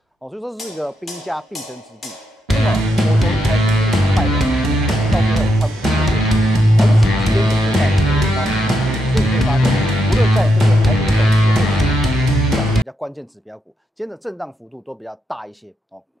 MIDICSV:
0, 0, Header, 1, 4, 480
1, 0, Start_track
1, 0, Tempo, 476948
1, 603, Time_signature, 4, 2, 24, 8
1, 12902, End_track
2, 0, Start_track
2, 0, Title_t, "Distorted electric guitar"
2, 0, Program_c, 0, 30
2, 2514, Note_on_c, 0, 45, 94
2, 2744, Note_off_c, 0, 45, 0
2, 2756, Note_on_c, 0, 45, 76
2, 2950, Note_off_c, 0, 45, 0
2, 2998, Note_on_c, 0, 45, 70
2, 3190, Note_off_c, 0, 45, 0
2, 3240, Note_on_c, 0, 43, 102
2, 3472, Note_off_c, 0, 43, 0
2, 3477, Note_on_c, 0, 45, 100
2, 3950, Note_off_c, 0, 45, 0
2, 3962, Note_on_c, 0, 43, 103
2, 4192, Note_off_c, 0, 43, 0
2, 4207, Note_on_c, 0, 50, 94
2, 4435, Note_off_c, 0, 50, 0
2, 4439, Note_on_c, 0, 48, 98
2, 4670, Note_off_c, 0, 48, 0
2, 4677, Note_on_c, 0, 50, 96
2, 4908, Note_off_c, 0, 50, 0
2, 4912, Note_on_c, 0, 45, 67
2, 5106, Note_off_c, 0, 45, 0
2, 5151, Note_on_c, 0, 45, 99
2, 5381, Note_off_c, 0, 45, 0
2, 5393, Note_on_c, 0, 45, 67
2, 5586, Note_off_c, 0, 45, 0
2, 5879, Note_on_c, 0, 51, 107
2, 6109, Note_off_c, 0, 51, 0
2, 6116, Note_on_c, 0, 45, 93
2, 6348, Note_off_c, 0, 45, 0
2, 6360, Note_on_c, 0, 45, 98
2, 6586, Note_off_c, 0, 45, 0
2, 6598, Note_on_c, 0, 45, 72
2, 6788, Note_off_c, 0, 45, 0
2, 6831, Note_on_c, 0, 45, 69
2, 7024, Note_off_c, 0, 45, 0
2, 7081, Note_on_c, 0, 43, 105
2, 7310, Note_off_c, 0, 43, 0
2, 7317, Note_on_c, 0, 45, 99
2, 7788, Note_off_c, 0, 45, 0
2, 7789, Note_on_c, 0, 43, 105
2, 8024, Note_off_c, 0, 43, 0
2, 8033, Note_on_c, 0, 50, 91
2, 8266, Note_off_c, 0, 50, 0
2, 8269, Note_on_c, 0, 55, 97
2, 8504, Note_off_c, 0, 55, 0
2, 8504, Note_on_c, 0, 45, 98
2, 8736, Note_off_c, 0, 45, 0
2, 8740, Note_on_c, 0, 48, 92
2, 9216, Note_off_c, 0, 48, 0
2, 9220, Note_on_c, 0, 45, 97
2, 9450, Note_off_c, 0, 45, 0
2, 9454, Note_on_c, 0, 48, 90
2, 9695, Note_on_c, 0, 43, 95
2, 9697, Note_off_c, 0, 48, 0
2, 10179, Note_off_c, 0, 43, 0
2, 10190, Note_on_c, 0, 45, 99
2, 10426, Note_off_c, 0, 45, 0
2, 10437, Note_on_c, 0, 45, 73
2, 10629, Note_off_c, 0, 45, 0
2, 10681, Note_on_c, 0, 45, 65
2, 10872, Note_off_c, 0, 45, 0
2, 10928, Note_on_c, 0, 43, 106
2, 11156, Note_off_c, 0, 43, 0
2, 11164, Note_on_c, 0, 45, 104
2, 11636, Note_off_c, 0, 45, 0
2, 11644, Note_on_c, 0, 43, 100
2, 11876, Note_off_c, 0, 43, 0
2, 11882, Note_on_c, 0, 50, 93
2, 12115, Note_off_c, 0, 50, 0
2, 12126, Note_on_c, 0, 48, 102
2, 12358, Note_off_c, 0, 48, 0
2, 12366, Note_on_c, 0, 50, 98
2, 12598, Note_off_c, 0, 50, 0
2, 12602, Note_on_c, 0, 45, 70
2, 12796, Note_off_c, 0, 45, 0
2, 12843, Note_on_c, 0, 45, 102
2, 12902, Note_off_c, 0, 45, 0
2, 12902, End_track
3, 0, Start_track
3, 0, Title_t, "Picked electric bass"
3, 0, Program_c, 1, 34
3, 2522, Note_on_c, 1, 33, 84
3, 2744, Note_off_c, 1, 33, 0
3, 2764, Note_on_c, 1, 33, 69
3, 2985, Note_off_c, 1, 33, 0
3, 2999, Note_on_c, 1, 33, 71
3, 3222, Note_off_c, 1, 33, 0
3, 3239, Note_on_c, 1, 31, 91
3, 3462, Note_off_c, 1, 31, 0
3, 3477, Note_on_c, 1, 33, 87
3, 3923, Note_off_c, 1, 33, 0
3, 3957, Note_on_c, 1, 31, 90
3, 4180, Note_off_c, 1, 31, 0
3, 4196, Note_on_c, 1, 38, 88
3, 4420, Note_off_c, 1, 38, 0
3, 4440, Note_on_c, 1, 36, 92
3, 4661, Note_off_c, 1, 36, 0
3, 4686, Note_on_c, 1, 38, 78
3, 4905, Note_off_c, 1, 38, 0
3, 4922, Note_on_c, 1, 33, 75
3, 5142, Note_off_c, 1, 33, 0
3, 5161, Note_on_c, 1, 33, 91
3, 5381, Note_off_c, 1, 33, 0
3, 5399, Note_on_c, 1, 33, 70
3, 5621, Note_off_c, 1, 33, 0
3, 5885, Note_on_c, 1, 39, 89
3, 6104, Note_off_c, 1, 39, 0
3, 6115, Note_on_c, 1, 33, 88
3, 6338, Note_off_c, 1, 33, 0
3, 6354, Note_on_c, 1, 33, 96
3, 6577, Note_off_c, 1, 33, 0
3, 6601, Note_on_c, 1, 33, 72
3, 6821, Note_off_c, 1, 33, 0
3, 6843, Note_on_c, 1, 33, 76
3, 7062, Note_off_c, 1, 33, 0
3, 7080, Note_on_c, 1, 31, 85
3, 7300, Note_off_c, 1, 31, 0
3, 7316, Note_on_c, 1, 33, 87
3, 7761, Note_off_c, 1, 33, 0
3, 7792, Note_on_c, 1, 31, 83
3, 8016, Note_off_c, 1, 31, 0
3, 8035, Note_on_c, 1, 38, 95
3, 8258, Note_off_c, 1, 38, 0
3, 8276, Note_on_c, 1, 43, 91
3, 8498, Note_off_c, 1, 43, 0
3, 8512, Note_on_c, 1, 33, 85
3, 8736, Note_off_c, 1, 33, 0
3, 8756, Note_on_c, 1, 36, 86
3, 9202, Note_off_c, 1, 36, 0
3, 9233, Note_on_c, 1, 33, 86
3, 9457, Note_off_c, 1, 33, 0
3, 9473, Note_on_c, 1, 36, 84
3, 9697, Note_off_c, 1, 36, 0
3, 9718, Note_on_c, 1, 31, 90
3, 10164, Note_off_c, 1, 31, 0
3, 10194, Note_on_c, 1, 33, 95
3, 10418, Note_off_c, 1, 33, 0
3, 10442, Note_on_c, 1, 33, 67
3, 10663, Note_off_c, 1, 33, 0
3, 10676, Note_on_c, 1, 33, 72
3, 10900, Note_off_c, 1, 33, 0
3, 10918, Note_on_c, 1, 31, 87
3, 11142, Note_off_c, 1, 31, 0
3, 11159, Note_on_c, 1, 33, 93
3, 11607, Note_off_c, 1, 33, 0
3, 11645, Note_on_c, 1, 31, 92
3, 11867, Note_off_c, 1, 31, 0
3, 11879, Note_on_c, 1, 38, 88
3, 12104, Note_off_c, 1, 38, 0
3, 12121, Note_on_c, 1, 36, 92
3, 12345, Note_off_c, 1, 36, 0
3, 12368, Note_on_c, 1, 38, 84
3, 12590, Note_off_c, 1, 38, 0
3, 12600, Note_on_c, 1, 33, 73
3, 12826, Note_off_c, 1, 33, 0
3, 12839, Note_on_c, 1, 33, 90
3, 12902, Note_off_c, 1, 33, 0
3, 12902, End_track
4, 0, Start_track
4, 0, Title_t, "Drums"
4, 600, Note_on_c, 9, 42, 56
4, 700, Note_off_c, 9, 42, 0
4, 1082, Note_on_c, 9, 42, 55
4, 1183, Note_off_c, 9, 42, 0
4, 1562, Note_on_c, 9, 42, 56
4, 1662, Note_off_c, 9, 42, 0
4, 2041, Note_on_c, 9, 42, 52
4, 2141, Note_off_c, 9, 42, 0
4, 2519, Note_on_c, 9, 36, 101
4, 2520, Note_on_c, 9, 51, 89
4, 2620, Note_off_c, 9, 36, 0
4, 2621, Note_off_c, 9, 51, 0
4, 2764, Note_on_c, 9, 51, 68
4, 2864, Note_off_c, 9, 51, 0
4, 2997, Note_on_c, 9, 51, 87
4, 3005, Note_on_c, 9, 38, 106
4, 3098, Note_off_c, 9, 51, 0
4, 3106, Note_off_c, 9, 38, 0
4, 3236, Note_on_c, 9, 36, 96
4, 3236, Note_on_c, 9, 51, 58
4, 3336, Note_off_c, 9, 51, 0
4, 3337, Note_off_c, 9, 36, 0
4, 3469, Note_on_c, 9, 51, 85
4, 3475, Note_on_c, 9, 36, 98
4, 3570, Note_off_c, 9, 51, 0
4, 3575, Note_off_c, 9, 36, 0
4, 3710, Note_on_c, 9, 51, 69
4, 3811, Note_off_c, 9, 51, 0
4, 3951, Note_on_c, 9, 51, 85
4, 3959, Note_on_c, 9, 38, 100
4, 4052, Note_off_c, 9, 51, 0
4, 4060, Note_off_c, 9, 38, 0
4, 4192, Note_on_c, 9, 51, 68
4, 4194, Note_on_c, 9, 36, 99
4, 4293, Note_off_c, 9, 51, 0
4, 4295, Note_off_c, 9, 36, 0
4, 4436, Note_on_c, 9, 36, 104
4, 4438, Note_on_c, 9, 51, 88
4, 4537, Note_off_c, 9, 36, 0
4, 4539, Note_off_c, 9, 51, 0
4, 4676, Note_on_c, 9, 51, 68
4, 4777, Note_off_c, 9, 51, 0
4, 4918, Note_on_c, 9, 51, 86
4, 4926, Note_on_c, 9, 38, 104
4, 5019, Note_off_c, 9, 51, 0
4, 5027, Note_off_c, 9, 38, 0
4, 5158, Note_on_c, 9, 36, 91
4, 5164, Note_on_c, 9, 51, 57
4, 5259, Note_off_c, 9, 36, 0
4, 5265, Note_off_c, 9, 51, 0
4, 5398, Note_on_c, 9, 36, 84
4, 5400, Note_on_c, 9, 51, 79
4, 5498, Note_off_c, 9, 36, 0
4, 5501, Note_off_c, 9, 51, 0
4, 5645, Note_on_c, 9, 51, 59
4, 5746, Note_off_c, 9, 51, 0
4, 5879, Note_on_c, 9, 51, 84
4, 5887, Note_on_c, 9, 38, 109
4, 5980, Note_off_c, 9, 51, 0
4, 5988, Note_off_c, 9, 38, 0
4, 6006, Note_on_c, 9, 38, 31
4, 6106, Note_off_c, 9, 38, 0
4, 6114, Note_on_c, 9, 36, 100
4, 6115, Note_on_c, 9, 51, 59
4, 6215, Note_off_c, 9, 36, 0
4, 6215, Note_off_c, 9, 51, 0
4, 6353, Note_on_c, 9, 51, 88
4, 6354, Note_on_c, 9, 36, 99
4, 6453, Note_off_c, 9, 51, 0
4, 6455, Note_off_c, 9, 36, 0
4, 6595, Note_on_c, 9, 51, 67
4, 6696, Note_off_c, 9, 51, 0
4, 6830, Note_on_c, 9, 51, 80
4, 6838, Note_on_c, 9, 38, 104
4, 6931, Note_off_c, 9, 51, 0
4, 6939, Note_off_c, 9, 38, 0
4, 6958, Note_on_c, 9, 38, 31
4, 7058, Note_off_c, 9, 38, 0
4, 7073, Note_on_c, 9, 51, 59
4, 7074, Note_on_c, 9, 36, 91
4, 7174, Note_off_c, 9, 51, 0
4, 7175, Note_off_c, 9, 36, 0
4, 7309, Note_on_c, 9, 51, 85
4, 7313, Note_on_c, 9, 36, 99
4, 7410, Note_off_c, 9, 51, 0
4, 7414, Note_off_c, 9, 36, 0
4, 7550, Note_on_c, 9, 51, 69
4, 7651, Note_off_c, 9, 51, 0
4, 7789, Note_on_c, 9, 51, 88
4, 7797, Note_on_c, 9, 38, 103
4, 7889, Note_off_c, 9, 51, 0
4, 7898, Note_off_c, 9, 38, 0
4, 8031, Note_on_c, 9, 51, 67
4, 8033, Note_on_c, 9, 36, 96
4, 8132, Note_off_c, 9, 51, 0
4, 8133, Note_off_c, 9, 36, 0
4, 8272, Note_on_c, 9, 51, 92
4, 8273, Note_on_c, 9, 36, 97
4, 8373, Note_off_c, 9, 36, 0
4, 8373, Note_off_c, 9, 51, 0
4, 8513, Note_on_c, 9, 51, 69
4, 8614, Note_off_c, 9, 51, 0
4, 8747, Note_on_c, 9, 51, 90
4, 8755, Note_on_c, 9, 38, 106
4, 8848, Note_off_c, 9, 51, 0
4, 8856, Note_off_c, 9, 38, 0
4, 8996, Note_on_c, 9, 51, 59
4, 9097, Note_off_c, 9, 51, 0
4, 9231, Note_on_c, 9, 51, 81
4, 9232, Note_on_c, 9, 36, 98
4, 9331, Note_off_c, 9, 51, 0
4, 9333, Note_off_c, 9, 36, 0
4, 9472, Note_on_c, 9, 36, 98
4, 9473, Note_on_c, 9, 51, 64
4, 9573, Note_off_c, 9, 36, 0
4, 9574, Note_off_c, 9, 51, 0
4, 9708, Note_on_c, 9, 51, 81
4, 9716, Note_on_c, 9, 38, 106
4, 9809, Note_off_c, 9, 51, 0
4, 9817, Note_off_c, 9, 38, 0
4, 9951, Note_on_c, 9, 51, 60
4, 10051, Note_off_c, 9, 51, 0
4, 10187, Note_on_c, 9, 51, 86
4, 10193, Note_on_c, 9, 36, 102
4, 10287, Note_off_c, 9, 51, 0
4, 10293, Note_off_c, 9, 36, 0
4, 10429, Note_on_c, 9, 51, 63
4, 10530, Note_off_c, 9, 51, 0
4, 10669, Note_on_c, 9, 51, 81
4, 10677, Note_on_c, 9, 38, 101
4, 10770, Note_off_c, 9, 51, 0
4, 10778, Note_off_c, 9, 38, 0
4, 10915, Note_on_c, 9, 36, 92
4, 10916, Note_on_c, 9, 51, 58
4, 11016, Note_off_c, 9, 36, 0
4, 11017, Note_off_c, 9, 51, 0
4, 11155, Note_on_c, 9, 36, 87
4, 11155, Note_on_c, 9, 51, 77
4, 11255, Note_off_c, 9, 51, 0
4, 11256, Note_off_c, 9, 36, 0
4, 11393, Note_on_c, 9, 51, 67
4, 11494, Note_off_c, 9, 51, 0
4, 11630, Note_on_c, 9, 51, 92
4, 11638, Note_on_c, 9, 38, 102
4, 11731, Note_off_c, 9, 51, 0
4, 11739, Note_off_c, 9, 38, 0
4, 11763, Note_on_c, 9, 38, 33
4, 11863, Note_off_c, 9, 38, 0
4, 11871, Note_on_c, 9, 51, 69
4, 11877, Note_on_c, 9, 36, 93
4, 11972, Note_off_c, 9, 51, 0
4, 11978, Note_off_c, 9, 36, 0
4, 12114, Note_on_c, 9, 51, 89
4, 12117, Note_on_c, 9, 36, 102
4, 12215, Note_off_c, 9, 51, 0
4, 12218, Note_off_c, 9, 36, 0
4, 12351, Note_on_c, 9, 51, 71
4, 12452, Note_off_c, 9, 51, 0
4, 12599, Note_on_c, 9, 51, 85
4, 12607, Note_on_c, 9, 38, 103
4, 12700, Note_off_c, 9, 51, 0
4, 12708, Note_off_c, 9, 38, 0
4, 12728, Note_on_c, 9, 38, 32
4, 12829, Note_off_c, 9, 38, 0
4, 12835, Note_on_c, 9, 51, 58
4, 12840, Note_on_c, 9, 36, 90
4, 12902, Note_off_c, 9, 36, 0
4, 12902, Note_off_c, 9, 51, 0
4, 12902, End_track
0, 0, End_of_file